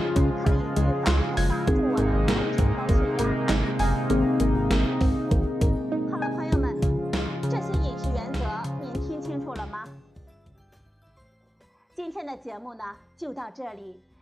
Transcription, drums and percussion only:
0.16 kick loud
0.16 closed hi-hat medium
0.46 kick loud
0.46 closed hi-hat medium
0.76 closed hi-hat medium
1.07 snare loud
1.07 clap medium
1.07 closed hi-hat medium
1.37 open hi-hat medium
1.67 kick loud
1.67 closed hi-hat medium
1.97 closed hi-hat medium
2.28 snare loud
2.28 closed hi-hat medium
2.58 kick loud
2.58 closed hi-hat medium
2.89 kick medium
2.89 closed hi-hat medium
3.19 closed hi-hat medium
3.49 snare loud
3.49 clap medium
3.49 closed hi-hat medium
3.79 open hi-hat medium
4.10 closed hi-hat medium
4.40 closed hi-hat medium
4.71 snare loud
4.71 closed hi-hat medium
5.01 kick loud
5.01 open hi-hat medium
5.31 kick medium
5.31 closed hi-hat medium
5.61 kick loud
5.61 closed hi-hat medium
6.52 kick loud
6.52 closed hi-hat medium
6.82 kick medium
6.82 closed hi-hat medium
7.13 snare loud
7.13 closed hi-hat medium
7.43 closed hi-hat medium
7.74 kick medium
7.74 closed hi-hat medium
8.04 closed hi-hat medium
8.34 snare loud
8.34 closed hi-hat medium
8.64 closed hi-hat medium
8.95 kick loud
8.95 closed hi-hat medium
9.25 closed hi-hat medium
9.56 snare loud
9.56 closed hi-hat medium
9.86 closed hi-hat medium
10.16 kick medium
10.16 closed hi-hat medium
10.46 kick loud
10.46 closed hi-hat medium
10.77 snare medium
10.77 closed hi-hat medium
11.07 snare medium
11.07 closed hi-hat medium
11.22 snare medium

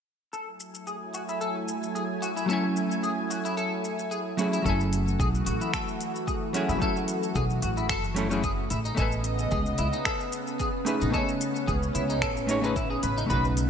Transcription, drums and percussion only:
0.33 shaker soft
0.60 shaker medium
0.75 shaker soft
0.87 shaker soft
1.14 shaker medium
1.29 shaker soft
1.41 shaker soft
1.68 shaker medium
1.83 shaker soft
1.96 shaker soft
2.23 shaker medium
2.37 shaker soft
2.50 shaker soft
2.77 shaker medium
2.92 shaker soft
3.04 shaker soft
3.31 shaker medium
3.46 shaker soft
3.58 shaker soft
3.85 shaker medium
3.99 shaker soft
4.12 shaker soft
4.39 shaker medium
4.53 shaker soft
4.66 kick loud
4.66 shaker soft
4.81 shaker soft
4.93 closed hi-hat medium
4.93 shaker medium
5.08 shaker soft
5.20 kick loud
5.20 shaker soft
5.35 shaker soft
5.47 closed hi-hat medium
5.47 shaker medium
5.61 shaker soft
5.74 finger snap medium
5.74 kick medium
5.74 shaker soft
5.88 shaker soft
6.01 closed hi-hat medium
6.01 shaker medium
6.16 shaker soft
6.28 kick medium
6.28 shaker soft
6.54 closed hi-hat medium
6.54 shaker medium
6.69 shaker soft
6.82 kick loud
6.82 shaker soft
6.96 shaker soft
7.08 closed hi-hat medium
7.08 shaker medium
7.23 shaker soft
7.35 kick loud
7.35 shaker soft
7.50 shaker soft
7.62 closed hi-hat medium
7.62 shaker medium
7.77 shaker soft
7.89 finger snap medium
7.89 kick medium
7.89 shaker soft
8.04 shaker soft
8.16 closed hi-hat medium
8.16 shaker medium
8.31 shaker soft
8.43 kick loud
8.43 shaker soft
8.70 closed hi-hat medium
8.70 shaker medium
8.85 shaker soft
8.97 kick loud
8.97 shaker soft
9.12 shaker soft
9.24 closed hi-hat medium
9.24 shaker medium
9.39 shaker soft
9.51 kick loud
9.51 shaker soft
9.66 shaker soft
9.78 closed hi-hat medium
9.78 shaker medium
9.93 shaker soft
10.05 finger snap medium
10.05 kick loud
10.05 shaker soft
10.20 shaker soft
10.32 closed hi-hat medium
10.32 shaker medium
10.47 shaker soft
10.60 kick medium
10.60 shaker soft
10.86 closed hi-hat medium
10.86 shaker medium
11.01 shaker soft
11.14 kick loud
11.14 shaker soft
11.29 shaker soft
11.41 closed hi-hat medium
11.41 shaker medium
11.56 shaker soft
11.68 kick loud
11.68 shaker soft
11.83 shaker soft
11.95 closed hi-hat medium
11.95 shaker medium
12.10 shaker soft
12.22 finger snap medium
12.22 kick medium
12.22 shaker soft
12.37 shaker soft
12.49 closed hi-hat medium
12.49 shaker medium
12.64 shaker soft
12.76 kick loud
12.76 shaker soft
13.03 closed hi-hat medium
13.03 shaker medium
13.18 shaker soft
13.30 kick medium
13.30 shaker soft
13.45 shaker soft
13.57 closed hi-hat medium
13.57 shaker medium

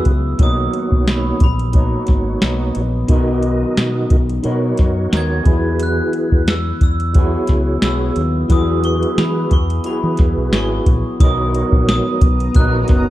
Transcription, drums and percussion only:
0.05 kick medium
0.05 closed hi-hat medium
0.39 kick medium
0.39 closed hi-hat medium
0.73 closed hi-hat medium
0.92 kick medium
1.07 snare loud
1.07 closed hi-hat medium
1.40 kick medium
1.40 closed hi-hat medium
1.59 closed hi-hat soft
1.73 kick medium
1.73 closed hi-hat medium
2.07 kick medium
2.07 snare soft
2.07 closed hi-hat medium
2.42 snare loud
2.42 closed hi-hat medium
2.75 closed hi-hat medium
3.08 kick medium
3.08 closed hi-hat medium
3.43 closed hi-hat medium
3.77 snare loud
3.77 closed hi-hat medium
4.10 kick medium
4.10 closed hi-hat medium
4.29 closed hi-hat soft
4.44 closed hi-hat medium
4.77 kick medium
4.77 snare soft
4.77 closed hi-hat medium
5.13 snare loud
5.13 closed hi-hat medium
5.46 kick medium
5.46 closed hi-hat medium
5.80 closed hi-hat medium
6.13 closed hi-hat medium
6.32 kick medium
6.48 snare loud
6.48 closed hi-hat medium
6.81 kick medium
6.81 closed hi-hat medium
7.00 closed hi-hat soft
7.14 kick loud
7.14 closed hi-hat medium
7.47 kick medium
7.47 snare soft
7.47 closed hi-hat medium
7.82 snare loud
7.82 closed hi-hat medium
8.16 closed hi-hat medium
8.50 kick medium
8.50 closed hi-hat medium
8.84 closed hi-hat medium
9.03 closed hi-hat soft
9.18 snare loud
9.18 closed hi-hat medium
9.51 kick medium
9.51 closed hi-hat medium
9.70 closed hi-hat soft
9.84 closed hi-hat medium
10.17 kick medium
10.17 snare soft
10.17 closed hi-hat medium
10.53 snare loud
10.53 closed hi-hat medium
10.86 kick medium
10.86 closed hi-hat medium
11.20 kick loud
11.20 closed hi-hat loud
11.55 closed hi-hat medium
11.73 kick medium
11.89 snare loud
11.89 closed hi-hat medium
12.21 kick loud
12.21 closed hi-hat medium
12.40 closed hi-hat medium
12.54 kick loud
12.54 closed hi-hat medium
12.88 kick medium
12.88 snare soft
12.88 closed hi-hat medium

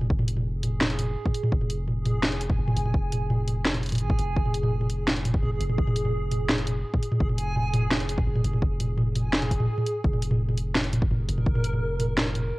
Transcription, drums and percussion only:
0.01 mid tom medium
0.10 kick loud
0.19 mid tom medium
0.28 closed hi-hat medium
0.37 mid tom medium
0.63 closed hi-hat medium
0.63 mid tom medium
0.81 snare loud
0.81 mid tom medium
0.90 closed hi-hat soft
0.99 closed hi-hat medium
0.99 mid tom medium
1.25 kick loud
1.25 mid tom medium
1.34 closed hi-hat medium
1.43 mid tom medium
1.52 kick loud
1.61 mid tom soft
1.70 closed hi-hat medium
1.88 mid tom soft
2.06 closed hi-hat medium
2.06 mid tom medium
2.23 snare loud
2.23 mid tom medium
2.32 closed hi-hat soft
2.41 closed hi-hat medium
2.50 kick loud
2.50 mid tom soft
2.68 mid tom medium
2.77 closed hi-hat medium
2.85 mid tom medium
2.94 kick loud
3.12 closed hi-hat medium
3.12 mid tom soft
3.30 mid tom medium
3.48 closed hi-hat medium
3.48 mid tom soft
3.65 snare loud
3.74 closed hi-hat soft
3.74 mid tom soft
3.83 closed hi-hat soft
3.86 closed hi-hat soft
3.89 closed hi-hat soft
3.92 closed hi-hat medium
3.92 mid tom medium
3.95 closed hi-hat medium
3.98 closed hi-hat medium
4.10 kick loud
4.10 mid tom soft
4.18 closed hi-hat medium
4.36 kick loud
4.45 mid tom soft
4.54 closed hi-hat medium
4.63 mid tom medium
4.81 mid tom medium
4.89 closed hi-hat medium
5.07 snare loud
5.07 mid tom soft
5.16 closed hi-hat soft
5.25 closed hi-hat medium
5.25 mid tom medium
5.34 kick loud
5.43 mid tom medium
5.60 closed hi-hat medium
5.69 mid tom soft
5.78 kick loud
5.87 mid tom medium
5.96 closed hi-hat medium
6.05 mid tom medium
6.31 closed hi-hat medium
6.31 mid tom medium
6.49 snare loud
6.49 mid tom medium
6.58 closed hi-hat soft
6.67 closed hi-hat medium
6.67 mid tom medium
6.94 kick loud
6.94 mid tom medium
7.03 closed hi-hat medium
7.12 mid tom medium
7.20 kick loud
7.29 mid tom medium
7.38 closed hi-hat medium
7.56 mid tom medium
7.74 closed hi-hat medium
7.74 mid tom medium
7.91 snare loud
7.91 mid tom medium
8.00 closed hi-hat soft
8.09 closed hi-hat medium
8.18 kick loud
8.18 mid tom medium
8.35 mid tom medium
8.44 closed hi-hat medium
8.53 mid tom medium
8.62 kick loud
8.80 closed hi-hat medium
8.80 mid tom medium
8.98 mid tom medium
9.16 closed hi-hat medium
9.16 mid tom medium
9.33 snare loud
9.42 closed hi-hat soft
9.42 mid tom medium
9.51 kick medium
9.51 closed hi-hat medium
9.60 mid tom medium
9.78 mid tom medium
9.86 closed hi-hat medium
10.04 kick loud
10.13 mid tom medium
10.22 closed hi-hat medium
10.31 mid tom medium
10.49 mid tom medium
10.58 closed hi-hat medium
10.75 snare loud
10.75 mid tom medium
10.84 closed hi-hat soft
10.93 closed hi-hat medium
10.93 mid tom medium
11.02 kick loud
11.11 mid tom medium
11.29 closed hi-hat medium
11.38 mid tom medium
11.46 kick loud
11.55 mid tom medium
11.64 closed hi-hat medium
11.73 mid tom medium
12.00 closed hi-hat medium
12.00 mid tom medium
12.18 snare loud
12.18 mid tom medium
12.35 closed hi-hat medium
12.35 mid tom medium

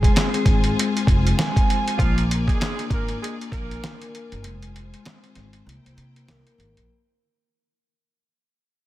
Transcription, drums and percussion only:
0.03 kick loud
0.03 closed hi-hat medium
0.16 snare loud
0.16 clap loud
0.16 closed hi-hat medium
0.34 closed hi-hat medium
0.46 kick loud
0.46 snare soft
0.46 closed hi-hat medium
0.64 closed hi-hat medium
0.79 closed hi-hat medium
0.97 closed hi-hat soft
1.07 kick medium
1.07 closed hi-hat medium
1.27 closed hi-hat medium
1.39 snare loud
1.39 clap loud
1.39 closed hi-hat medium
1.56 kick loud
1.56 closed hi-hat medium
1.70 closed hi-hat medium
1.88 closed hi-hat medium
1.99 kick loud
1.99 closed hi-hat medium
2.18 closed hi-hat medium
2.31 closed hi-hat medium
2.48 kick loud
2.48 closed hi-hat medium
2.61 snare loud
2.61 clap loud
2.61 closed hi-hat medium
2.79 closed hi-hat medium
2.90 kick loud
2.90 closed hi-hat medium
3.08 closed hi-hat medium
3.24 closed hi-hat medium
3.41 closed hi-hat soft
3.52 kick loud
3.52 closed hi-hat medium
3.71 closed hi-hat medium
3.84 snare loud
3.84 clap loud
3.84 closed hi-hat medium
4.02 closed hi-hat medium
4.15 closed hi-hat medium
4.32 closed hi-hat medium
4.44 closed hi-hat medium
4.62 closed hi-hat medium
4.76 closed hi-hat medium
4.94 closed hi-hat medium
5.05 snare loud
5.05 clap loud
5.05 closed hi-hat medium
5.24 closed hi-hat medium
5.35 snare soft
5.35 closed hi-hat medium
5.53 closed hi-hat medium
5.69 closed hi-hat medium
5.86 closed hi-hat soft
5.98 closed hi-hat medium
6.16 closed hi-hat medium
6.28 snare loud
6.28 clap loud
6.28 closed hi-hat medium
6.47 closed hi-hat medium
6.60 closed hi-hat medium
6.77 closed hi-hat medium

